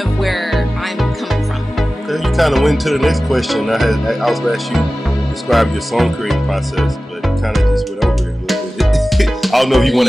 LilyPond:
<<
  \new Staff \with { instrumentName = "Soft synth lead" } { \time 4/4 \key gis \minor \tempo 4 = 96 r1 | r1 | r1 | b'8 r16 cis''16 r8 dis''16 r16 dis''8. r8. cis''16 r16 | }
  \new Staff \with { instrumentName = "Synth pluck" } { \time 4/4 \key gis \minor r8. <dis' gis' b'>16 r8 <dis' gis' b'>16 r16 <dis' gis' b'>16 r8 <dis' gis' b'>16 r8 <dis' gis' b'>16 r16 | <cis' e' b'>8. <cis' e' b'>16 r8 <cis' e' b'>16 r16 <cis' e' b'>16 r8 <cis' e' b'>16 r8 <cis' e' b'>16 r16 | r8. <cis' e' b'>16 r8 <cis' e' b'>16 r16 <cis' e' b'>16 r8 <cis' e' b'>16 r8 <cis' e' b'>16 r16 | <dis' gis' b'>8. <dis' gis' b'>16 r8 <dis' gis' b'>16 r16 <dis' gis' b'>16 r8 <dis' gis' b'>16 r8 <dis' gis' b'>16 r16 | }
  \new Staff \with { instrumentName = "String section" } { \time 4/4 \key gis \minor << { dis'1 | <cis e'>1~ | <cis e'>1 | r1 | } \\ { <gis b>1~ | <gis b>1~ | <gis b>1 | r1 | } >> }
  \new Staff \with { instrumentName = "Analog synth bass" } { \clef bass \time 4/4 \key gis \minor gis,,8 r16 ais,,8 r16 b,,16 r16 gis,,8. gis,,16 r8 b,,8 | cis,8 r16 dis,8. r8 cis,8 r4 dis,16 r16 | cis,8 r16 dis,8 r16 e,16 r16 cis,8. cis,16 r8 fis,,8 | gis,,8 r16 ais,,8. r8 gis,,8 r4 ais,,16 r16 | }
  \new DrumStaff \with { instrumentName = "Drums" } \drummode { \time 4/4 r4 r4 r4 r4 | r4 r4 r4 r4 | r4 r4 r4 r4 | <hh bd>8 hh16 bd16 hh8 <hh ss sn>8 <hh bd>8 <hh bd sn>16 ss16 <hh ss sn>8 hh8 | }
>>